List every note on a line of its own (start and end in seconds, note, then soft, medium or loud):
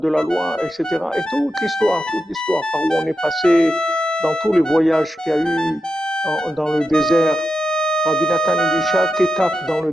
0.17 0.22 E5 medium
0.30 0.55 F#5 medium
0.58 0.70 E5 medium
0.84 0.97 F#5 medium
1.12 1.25 G5 medium
1.26 1.38 A5 medium
1.54 1.82 G5 medium
1.81 2.09 B5 medium
2.07 2.19 A5 medium
2.35 2.60 B5 medium
2.62 2.87 A5 medium
2.90 3.02 G5 medium
3.18 3.45 F#5 medium
3.44 4.47 E5 medium
4.52 4.58 E5 medium
4.65 4.77 F#5 medium
4.92 5.04 E5 medium
5.18 5.43 F#5 medium
5.45 5.57 G5 medium
5.57 5.69 A5 medium
5.84 6.40 G5 medium
6.38 6.50 F#5 medium
6.66 6.78 F#5 medium
6.80 6.86 E5 medium
6.93 9.09 D#5 medium
8.58 8.84 F#5 medium
8.85 9.11 F#5 medium
9.13 9.39 D#5 medium
9.40 9.53 E5 medium
9.53 9.66 F#5 medium
9.67 9.79 E5 medium